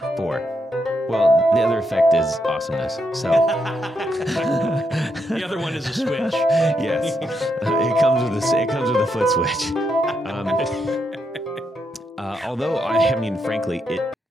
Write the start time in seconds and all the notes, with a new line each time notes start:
Already playing: C3
0.03 D4
0.31 A2 C4
0.72 C3 B3
0.85 C4
1.12 A2 D4 E4
1.38 E4
1.52 G#2
1.65 F4
1.91 A2 C4 E4
2.18 A4
2.32 A3
2.44 C5
2.72 A2 C4
2.98 F#4
3.12 C3
3.24 E4
3.53 B2 B3 D#4
3.95 F#2 G4
4.07 F#4
4.35 E3 B3 E4
4.92 D3
5.49 F#3
6.06 A3 C4
6.33 C4 E4
6.60 B3 D4
6.88 A3 C4
7.28 B3
7.41 C4
7.66 G#3 E4
7.90 E3 E4
8.15 D3 F4
8.41 C3 E4
8.68 D3 A4
8.81 B4
8.94 E3 C5
9.08 A4
9.21 F3 B4
9.48 D3
9.61 A4
9.75 E3 G4
9.89 E4
10.03 D3 F4
10.31 C3
10.46 E4
10.58 F3 D4
10.87 E3 C4
11.17 G3
11.46 F3
11.75 E3
12.61 A3 C4
12.76 D4
12.89 E4
13.04 C4
13.17 D4
13.44 A3 C4
13.86 B3
13.97 C4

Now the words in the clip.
Four. Well, the other effect is awesomeness. So The other one is a switch. yes, uh, it comes with a it comes with a foot switch. Um, uh, although I, I mean, frankly, it,